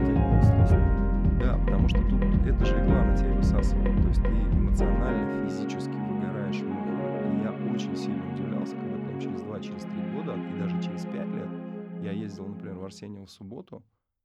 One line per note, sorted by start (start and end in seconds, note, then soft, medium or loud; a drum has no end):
0.00 0.66 C#3 medium
0.00 0.66 G#3 medium
0.00 0.72 G#3 medium
0.00 0.68 C#4 medium
0.00 0.72 C#4 medium
0.00 0.71 D#4 medium
0.00 0.66 F#4 medium
0.00 0.72 F#4 medium
0.00 0.16 A#4 medium
0.00 0.44 C#5 loud
0.04 shaker soft
0.16 0.31 C5 medium
0.16 0.31 F5 medium
0.16 0.50 G#5 medium
0.16 kick medium
0.16 mid tom medium
0.16 shaker medium
0.31 0.41 G#1 medium
0.31 0.43 A#4 medium
0.31 0.43 D#5 medium
0.31 mid tom medium
0.31 shaker medium
0.42 0.56 G#1 medium
0.42 0.58 G#4 medium
0.42 0.58 C#5 medium
0.42 floor tom loud
0.42 open hi-hat medium
0.42 high conga medium
0.42 low conga medium
0.42 shaker medium
0.53 0.69 F5 medium
0.58 0.69 F#1 medium
0.58 0.70 F4 medium
0.58 0.71 A#4 medium
0.58 floor tom loud
0.58 shaker medium
0.69 5.02 F1 medium
0.69 5.02 D#3 medium
0.69 1.58 G3 medium
0.69 5.02 G3 medium
0.69 5.02 A#3 medium
0.69 1.58 C4 medium
0.69 1.59 D#4 medium
0.69 5.02 F4 medium
0.69 1.59 F4 medium
0.69 1.59 A#4 medium
0.69 kick loud
0.69 low conga medium
0.69 shaker medium
0.86 shaker soft
0.97 high conga medium
0.97 shaker loud
1.14 shaker medium
1.25 kick medium
1.25 shaker medium
1.40 cross-stick medium
1.40 high conga medium
1.40 shaker soft
1.52 low conga medium
1.52 shaker medium
1.67 cross-stick medium
1.67 high conga soft
1.67 shaker soft
1.79 kick loud
1.79 shaker medium
1.95 cross-stick medium
1.95 high conga medium
1.95 shaker medium
2.07 shaker medium
2.22 cross-stick medium
2.22 shaker soft
2.34 kick medium
2.34 shaker medium
2.49 shaker medium
2.60 2.83 G3 medium
2.60 2.84 C4 medium
2.60 2.84 D#4 medium
2.60 2.84 F4 medium
2.60 2.85 C5 medium
2.60 high conga medium
2.60 low conga medium
2.60 shaker medium
2.76 shaker soft
2.88 3.76 G3 medium
2.88 3.76 C4 medium
2.88 3.77 D#4 medium
2.88 3.77 F4 medium
2.88 3.77 A#4 medium
2.88 kick loud
2.88 shaker medium
3.04 shaker soft
3.15 shaker loud
3.32 shaker medium
3.43 kick medium
3.43 shaker medium
3.59 cross-stick medium
3.59 shaker soft
3.71 shaker medium
3.86 cross-stick medium
3.86 shaker soft
3.97 kick loud
3.97 shaker medium
4.13 shaker medium
4.25 cross-stick medium
4.25 shaker medium
4.41 shaker soft
4.52 kick medium
4.52 shaker medium
4.67 shaker medium
4.78 5.01 G3 medium
4.78 5.02 C4 medium
4.78 5.02 D#4 medium
4.78 5.03 F4 medium
4.78 5.03 A#4 medium
4.78 shaker medium
4.95 shaker soft
5.06 9.39 C#3 medium
5.06 5.94 G#3 medium
5.06 9.39 G#3 medium
5.06 9.39 A#3 medium
5.06 5.95 C#4 medium
5.06 5.95 D#4 medium
5.06 9.39 F#4 medium
5.06 5.95 F#4 medium
5.06 5.96 A#4 medium
6.71 6.86 D#4 medium
6.71 6.85 G#4 medium
6.87 6.97 F4 medium
6.87 6.97 A#4 medium
6.98 7.13 G#4 medium
6.98 7.13 C#5 medium
7.14 7.40 A#4 medium
7.14 7.39 D#5 medium
9.43 12.69 F3 medium
9.43 12.69 G#3 medium
9.43 12.69 C4 medium
9.43 12.69 G#4 medium